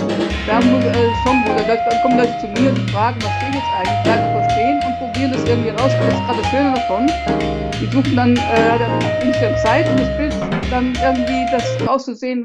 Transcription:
Already playing: upright bass G#1, grand piano F3 A#3 D#4 G#4 C#5
0.08 snare
0.17 muted upright bass stroke, snare
0.29 upright bass D#2, kick, crash
0.49 grand piano C3 G3 F4 A#4 C#5
0.61 upright bass G#2, flute D#5, hi-hat pedal, ride
0.81 ride
0.93 upright bass G2, flute A#5, ride
1.14 kick
1.25 upright bass F2, flute G#5, hi-hat pedal, ride
1.45 grand piano F3 A#3 D#4 G#4 C5, flute G5, ride
1.58 upright bass D#2, flute F5, ride
1.78 muted upright bass stroke
1.90 upright bass C#2, hi-hat pedal, ride
2.10 grand piano D#3 G#3 C#4 G4 A#4, ride
2.22 upright bass C2, ride
2.54 upright bass A#1, grand piano G3 C4 F4 A#4 C#5, hi-hat pedal, ride
2.76 ride
2.88 upright bass G#1, ride
3.20 upright bass G1, hi-hat pedal, ride
3.24 flute G#5
3.40 ride
3.50 upright bass F1, flute G#5, ride
3.55 flute A#5
3.84 upright bass G#1, flute F5, hi-hat pedal, ride
4.03 grand piano D#3 G#3 C#4 G4 A#4, flute F5, snare, ride
4.16 upright bass A#1
4.48 upright bass D#2, hi-hat pedal, ride
4.80 upright bass F2, ride
5.13 upright bass G2, hi-hat pedal, ride
5.33 grand piano D#3 G#3 C#4 G4 A#4, ride
5.45 upright bass G#2, ride
5.66 muted upright bass stroke
5.78 upright bass A#2, flute D#5, hi-hat pedal, ride
5.89 snare
5.99 grand piano G3 C4 F4 A#4 C#5, snare
6.10 upright bass G2, flute A#5, ride
6.31 snare
6.42 upright bass F2, flute G#5, hi-hat pedal, ride
6.64 flute G5
6.74 upright bass D#2, flute F5, ride
7.07 upright bass C#2, hi-hat pedal, ride
7.26 grand piano D#3 G#3 C#4 G4 A#4, ride
7.39 upright bass C2, ride
7.72 upright bass A#1, hi-hat pedal, ride
7.92 ride
8.04 upright bass G#1, ride
8.36 upright bass F1, flute G#5, hi-hat pedal, ride
8.56 grand piano D#3 G#3 C#4 G4 A#4, ride
8.68 upright bass A#1, flute A#5
8.87 grand piano F3 A#3 D#4 G#4 C5
9.00 upright bass G1, flute D#5, hi-hat pedal, ride
9.21 flute D#5, ride
9.33 upright bass A1, ride
9.53 kick
9.64 upright bass A#1, hi-hat pedal, ride
9.85 grand piano D3 G3 C4 F4 A4, ride
9.97 upright bass C2, ride
10.29 upright bass D2, hi-hat pedal, high tom
10.41 mid tom
10.52 mid tom
10.62 upright bass F2, kick, crash
10.81 muted upright bass stroke
10.94 upright bass D2, flute F5, hi-hat pedal, ride
11.15 flute D#5, ride
11.25 upright bass C2, ride
11.29 flute F5
11.47 ride
11.58 upright bass A#1, hi-hat pedal, ride
11.64 flute C5
11.79 grand piano D3 G3 C4 F4 A#4, flute D5, ride

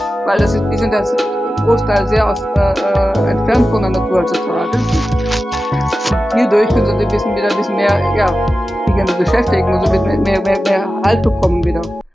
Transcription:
Already playing: fm electric piano G#3 C#4 D#4 F4 B4 D#5 F5, analog synth pad B4 F5 D#6
0.00 fm electric piano A5
0.36 fm bass F#1, fm electric piano A3 C#4, analog synth pad F#5 G#5 E6, kick, closed hi-hat
0.40 fm electric piano E4 G#4 B4
0.78 closed hi-hat
0.98 fm bass G#1
1.18 snare, closed hi-hat
1.57 fm bass G#1, closed hi-hat
1.96 closed hi-hat
2.16 kick
2.36 fm bass E1, closed hi-hat
2.56 fm bass E1, kick
2.76 snare, closed hi-hat
2.95 kick, cross-stick
3.14 fm bass G#1, fm electric piano A3 C#4 E4 G#4 B4, closed hi-hat
3.52 fm bass A1, fm electric piano A3 C#4, analog synth pad C#6, kick, closed hi-hat
3.56 fm electric piano E4 G#4 B4
3.94 closed hi-hat
4.14 fm bass A1
4.34 snare, closed hi-hat
4.73 fm bass A1, closed hi-hat
4.93 kick
5.12 kick, closed hi-hat
5.52 fm bass C#2, fm electric piano A5, closed hi-hat
5.72 fm bass C#2, fm electric piano F#5 B5
5.91 fm electric piano F#5, snare, closed hi-hat
6.11 fm electric piano E5 A5, kick, cross-stick
6.31 fm electric piano C#5 E5 F#5, closed hi-hat
6.52 fm electric piano B4 E5
6.67 fm bass G#1, fm electric piano A#3 D#4, analog synth pad A#4 F5 G#5 C6, kick, closed hi-hat
6.71 fm electric piano F4 F#4
6.75 fm electric piano C5
7.10 closed hi-hat
7.29 fm bass F#1
7.50 snare, closed hi-hat
7.89 fm bass F#1, closed hi-hat
8.28 closed hi-hat
8.48 kick
8.68 fm bass F1, closed hi-hat
8.87 fm bass F1, kick
9.07 fm electric piano C5 F5, snare, closed hi-hat
9.27 fm electric piano A#4 D#5, kick, cross-stick
9.46 fm bass F1, fm electric piano C5 F#5, closed hi-hat
9.67 fm electric piano D#5 G#5
9.83 fm bass F#1, fm electric piano A3 E4, analog synth pad A3 G#5, kick, closed hi-hat
9.87 fm electric piano F#4 G#4 C#5
10.25 closed hi-hat
10.35 closed hi-hat
10.45 fm bass F#1, closed hi-hat
10.55 closed hi-hat
10.65 snare, closed hi-hat
11.04 fm bass F#1, closed hi-hat
11.24 kick
11.43 kick, closed hi-hat
11.63 kick
11.84 fm bass A1, closed hi-hat

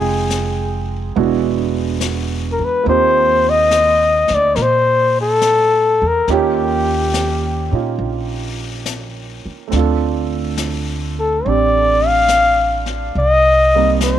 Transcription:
Already playing: upright bass F1, grand piano G#3 C4 D#4 F4 G5, flugelhorn G#4
0.30 snare, hi-hat pedal
1.16 upright bass E1, grand piano G#3 B3 D4 E4 F#4, brush sweep
2.01 snare, hi-hat pedal
2.52 flugelhorn A#4
2.59 upright bass E2
2.65 flugelhorn B4
2.83 upright bass D#2, grand piano A#3 C4 D#4, brush sweep
2.88 grand piano F4 G4, flugelhorn C5
3.50 flugelhorn D#5
3.71 snare, hi-hat pedal
4.28 upright bass D2, snare
4.35 flugelhorn D5
4.56 upright bass A#2, flugelhorn A#4, brush sweep, snare
4.62 flugelhorn C5
5.21 flugelhorn A4
5.41 snare, hi-hat pedal
6.02 upright bass E2
6.07 flugelhorn A#4
6.28 upright bass D#2, grand piano A#3 C#4 D#4 F4 G4, brush sweep, snare
6.32 flugelhorn G4
7.14 snare, hi-hat pedal
7.71 upright bass A#2, grand piano C#4 D#4 F4
7.99 upright bass A#1, brush sweep
8.86 snare, hi-hat pedal
9.46 muted upright bass stroke
9.68 grand piano A3 C4
9.72 upright bass D2, grand piano D4, brush sweep, snare
9.76 grand piano F4 A4
10.57 snare, hi-hat pedal
11.20 flugelhorn A4
11.44 upright bass A1, grand piano C4 D4, flugelhorn D5, brush sweep
11.48 grand piano G4
12.07 flugelhorn F5
12.28 snare, hi-hat pedal
12.86 snare
13.15 upright bass C2, flugelhorn D#5, brush sweep
13.75 grand piano G3 A#3 C4 D#4 A#4
14.01 flugelhorn C5, snare, hi-hat pedal

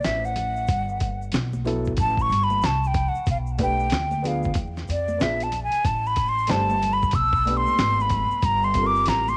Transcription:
0.03 upright bass A1, flute E5, snare, closed hi-hat, shaker
0.25 flute F#5, shaker
0.36 closed hi-hat, low conga, shaker
0.56 shaker
0.67 upright bass G1, kick, closed hi-hat, shaker
0.89 shaker
1.00 kick, closed hi-hat, high conga, shaker
1.22 shaker
1.32 upright bass B1, snare, closed hi-hat, shaker
1.53 high conga, shaker
1.64 grand piano F#3 B3 E4 A4, closed hi-hat, low conga, shaker
1.85 kick, shaker
1.97 upright bass A1, flute A5, kick, closed hi-hat, high conga, low conga, shaker
2.17 kick, shaker
2.21 flute C#6
2.29 upright bass G1, closed hi-hat, shaker
2.44 flute B5
2.50 high conga, shaker
2.62 upright bass C2, flute A5, snare, closed hi-hat, shaker
2.84 flute G5, shaker
2.94 kick, closed hi-hat, low conga, shaker
3.08 flute F#5
3.15 muted upright bass stroke, shaker
3.26 upright bass B1, kick, closed hi-hat, shaker
3.31 flute F5
3.46 shaker
3.58 grand piano A3 D4 G4 B4, kick, closed hi-hat, high conga, shaker
3.63 flute G5
3.79 shaker
3.90 upright bass D2, snare, closed hi-hat, shaker
4.11 high conga, shaker
4.22 grand piano B3 D4 F4 G#4, closed hi-hat, low conga, shaker
4.27 flute F5
4.43 kick, shaker
4.54 upright bass E2, kick, closed hi-hat, high conga, low conga, shaker
4.77 snare, shaker
4.88 upright bass F2, flute D5, closed hi-hat, shaker
5.08 high conga, shaker
5.18 upright bass A#1, grand piano B3 D4 F4 G#4, flute E5, snare, closed hi-hat, shaker
5.40 flute A5, closed hi-hat, shaker
5.52 closed hi-hat, low conga, shaker
5.63 flute G#5
5.72 muted upright bass stroke, closed hi-hat, shaker
5.85 upright bass A1, flute A5, kick, closed hi-hat, shaker
6.06 flute B5, shaker
6.16 kick, closed hi-hat, high conga, shaker
6.29 flute C6
6.38 shaker
6.47 upright bass G1, grand piano A3 D4 G4 C5, flute A5, snare, closed hi-hat, shaker
6.70 high conga, shaker
6.82 closed hi-hat, low conga, shaker
6.93 flute B5
7.02 kick, shaker
7.11 upright bass B1, flute E6, kick, closed hi-hat, high conga, low conga, shaker
7.33 kick, shaker
7.45 grand piano A3 B3 D4 G4, closed hi-hat, shaker
7.57 flute C6
7.67 muted upright bass stroke, high conga, shaker
7.78 upright bass G#1, snare, closed hi-hat, shaker
8.00 flute B5, shaker
8.10 kick, closed hi-hat, low conga, shaker
8.31 muted upright bass stroke, shaker
8.42 upright bass G1, flute A#5, kick, closed hi-hat, shaker
8.63 flute C6, shaker
8.74 grand piano G3 C4 F4 A4, kick, closed hi-hat, high conga, shaker
8.83 grand piano A#4, flute D6
8.96 shaker
9.06 upright bass A1, flute A#5, snare, closed hi-hat, shaker
9.28 flute C6, high conga, shaker

